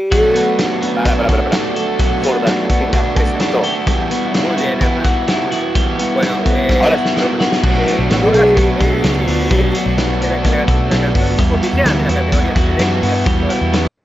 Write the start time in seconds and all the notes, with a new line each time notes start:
0.12 B2 F#3 A3 D4 F#4, kick, closed hi-hat
0.34 A3 B3 D4 F#4, closed hi-hat
0.58 F#3 A3 D4 F#4, snare, closed hi-hat
0.81 A3 B3 D4 F#4, closed hi-hat
1.04 B2 F#3 A3 D4 F#4, kick, closed hi-hat
1.29 A3 D4 F#4 A4, kick, snare, closed hi-hat
1.52 F#3 A3 D4 F#4, snare, closed hi-hat
1.76 A3 D4 F#4 A4, closed hi-hat
1.99 B2 F#3 A3 D4 F#4, kick, closed hi-hat
2.23 A3 B3 D4 F#4, closed hi-hat
2.46 F#3 A3 D4 F#4, snare, closed hi-hat
2.69 A3 B3 D4 F#4, kick, closed hi-hat
2.92 B2 F#3 A3 D4 F#4, kick, closed hi-hat
3.16 A3 D4 F#4 A4, kick, closed hi-hat
3.39 F#3 A3 D4 F#4, snare, closed hi-hat
3.63 A3 D4 F#4 G4, closed hi-hat
3.75 A4
3.86 E3 G3 B3 E4 F#4, kick, closed hi-hat
4.10 B3 E4 F#4, closed hi-hat
4.33 G3 B3 D4 E4 F#4, snare, closed hi-hat
4.46 E4
4.57 B3 E4 F#4, closed hi-hat
4.81 E3 G3 B3 E4 F#4, kick, closed hi-hat
5.04 B3 E4 F#4, kick, snare, closed hi-hat
5.27 G3 B3 E4 F#4, snare, closed hi-hat
5.51 B3 E4 F#4, closed hi-hat
5.75 E3 G3 B3 E4 F#4, kick, closed hi-hat
5.99 B3 E4 F#4, closed hi-hat
6.22 G3 B3 E4 F#4, snare, closed hi-hat
6.45 B3 E4 F#4, kick, closed hi-hat
6.69 E3 G3 B3 D4 E4 F#4, kick, snare
6.81 E4, snare
6.93 B3 E4 F#4
7.05 snare
7.15 G3 B3 E4 F#4, snare
7.39 B3 E4 F#4, snare
7.52 snare
7.63 B1 B2 F#3 A3 D4 F#4, kick, crash
7.86 A3 D4 F#4, closed hi-hat
7.99 B1
8.09 A1 B2 F#3 A3 B3 D4 F#4, snare, closed hi-hat
8.33 B1 A3 D4 F#4, closed hi-hat
8.56 F#3 A3 B3 D4 F#4, kick, closed hi-hat
8.79 B1 A3 D4 F#4 A4, kick, snare, closed hi-hat
9.03 C#2 B2 F#3 A3 D4 F#4, snare, closed hi-hat
9.27 D2 A3 B3 D4 F#4, open hi-hat
9.50 B1 B2 F#3 A3 D4 F#4, kick, closed hi-hat
9.74 A3 D4 F#4, closed hi-hat
9.86 B1
9.97 B2 F#3 A3 B3 D4 F#4, snare, closed hi-hat
10.22 A3 D4 F#4, closed hi-hat
10.44 F#3 A3 B3 D4 F#4, kick, closed hi-hat
10.67 B1 A3 D4 F#4 A4, kick, closed hi-hat
10.91 B1 B2 F#3 A3 D4 F#4, snare, closed hi-hat
11.15 G1 A3 B3 D4 F#4, kick, open hi-hat
11.38 E2 E3 G3 B3 E4 F#4, kick, closed hi-hat
11.61 B3 E4 F#4, closed hi-hat
11.73 E2
11.85 D2 E3 G3 B3 E4 F#4, snare, closed hi-hat
12.08 E2 B3 E4 F#4, closed hi-hat
12.32 G3 B3 E4 F#4, kick, closed hi-hat
12.56 E2 E4 F#4, kick, snare, closed hi-hat
12.60 B3
12.79 F#2 E3 G3 B3 E4 F#4, snare, closed hi-hat
13.02 G2 B3 E4 F#4, open hi-hat
13.06 B3
13.25 E2 E3 G3 B3 E4 F#4, kick, closed hi-hat
13.49 B3 E4 F#4, closed hi-hat
13.61 E2
13.73 E3 G3 B3 E4 F#4, snare, closed hi-hat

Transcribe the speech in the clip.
para, para, para, para. Ford Argentina presentó. Muy bien, Hernando, muy bien. Bueno, eh, ahora, sí, eh, es la, canción oficial de las categorías eléctricas en todo el mundo.